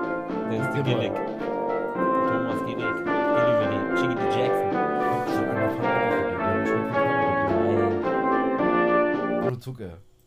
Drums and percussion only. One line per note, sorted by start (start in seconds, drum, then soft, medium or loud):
0.02 snare soft
0.29 concert bass drum medium
0.29 snare medium
0.58 snare soft
0.85 concert bass drum medium
0.85 snare medium
1.26 snare soft
1.40 concert bass drum medium
1.40 snare medium
1.68 snare soft
1.95 concert bass drum medium
2.23 snare soft
2.50 concert bass drum medium
2.50 snare medium
2.78 snare medium
3.06 concert bass drum medium
3.06 snare medium
3.61 concert bass drum medium
3.61 snare medium
4.17 concert bass drum medium
4.17 crash medium
4.44 snare medium
4.71 concert bass drum medium
4.71 snare medium
4.99 snare medium
5.27 concert bass drum medium
5.27 snare medium
5.68 snare medium
5.82 concert bass drum medium
5.82 snare medium
6.10 snare soft
6.37 concert bass drum medium
6.65 snare soft
6.93 concert bass drum medium
6.93 snare medium
7.20 snare soft
7.48 concert bass drum medium
7.48 snare medium
7.90 snare medium
8.03 concert bass drum medium
8.03 snare medium
8.31 snare soft
8.58 concert bass drum medium
8.58 crash soft
8.86 snare medium
9.14 concert bass drum medium
9.14 snare medium
9.41 snare soft